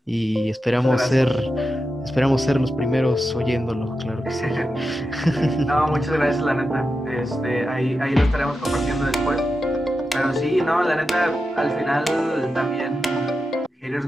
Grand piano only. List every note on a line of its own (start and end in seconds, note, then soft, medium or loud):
0.84 1.36 C4 medium
0.84 1.36 D4 medium
0.84 1.36 F4 medium
1.46 2.18 C4 medium
1.46 2.18 D4 medium
1.46 2.18 F4 medium
2.31 2.51 C4 medium
2.31 2.52 D4 medium
2.31 2.52 E4 medium
2.55 2.76 C4 medium
2.55 2.76 D4 medium
2.55 2.76 E4 medium
2.80 3.31 A3 medium
2.80 3.31 E4 medium
2.80 3.31 F4 medium
3.41 4.13 A3 medium
3.41 4.13 E4 medium
3.41 4.13 F4 medium
4.26 4.47 A3 medium
4.26 4.47 E4 medium
4.26 4.47 F4 loud
4.50 4.71 A3 medium
4.50 4.71 E4 medium
4.50 4.71 F4 medium
4.75 5.26 C4 medium
4.75 5.26 D4 medium
4.75 5.26 F4 medium
5.36 6.08 C4 medium
5.36 6.08 D4 medium
5.36 6.08 F4 medium
6.21 6.42 C4 medium
6.21 6.42 D4 medium
6.21 6.42 F4 loud
6.46 6.66 C4 medium
6.46 6.66 D4 medium
6.46 6.66 F4 medium
6.70 7.21 A3 medium
6.70 7.22 C4 medium
6.70 7.22 G4 medium
7.31 8.03 A3 medium
7.31 8.03 C4 medium
7.31 8.03 D4 medium
8.65 9.06 C4 medium
8.65 9.06 D4 medium
8.65 9.06 F4 loud
9.14 9.55 C4 medium
9.14 9.55 D4 medium
9.14 9.55 F4 loud
9.63 10.04 C4 medium
9.63 10.04 D4 medium
9.63 10.04 F4 medium
10.12 10.53 C4 medium
10.12 10.53 D4 medium
10.12 10.53 F4 medium
10.60 11.01 A3 medium
10.60 11.01 E4 medium
10.60 11.02 F4 medium
11.09 11.50 A3 loud
11.09 11.50 E4 medium
11.09 11.50 F4 loud
11.33 11.56 A5 medium
11.57 11.99 A3 medium
11.57 11.99 E4 medium
11.57 11.99 F4 loud
11.57 11.80 G5 medium
11.82 12.05 F5 medium
12.06 12.48 A3 medium
12.06 12.48 E4 medium
12.06 12.48 G4 loud
12.06 12.29 E5 medium
12.31 12.54 C5 medium
12.55 12.96 C4 loud
12.55 12.96 D4 medium
12.55 12.97 F4 loud
13.04 13.45 C4 loud
13.04 13.45 D4 medium
13.04 13.45 F4 loud
13.53 13.66 C4 medium
13.53 13.66 D4 medium
13.53 13.66 E4 medium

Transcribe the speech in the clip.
y esperamos ser esperamos ser los primeros oyéndolo, claro que sí. No, muchas gracias, la neta. Este, ahí, ahí lo estaremos compartiendo después. Pero sí, no, la neta, al final también haters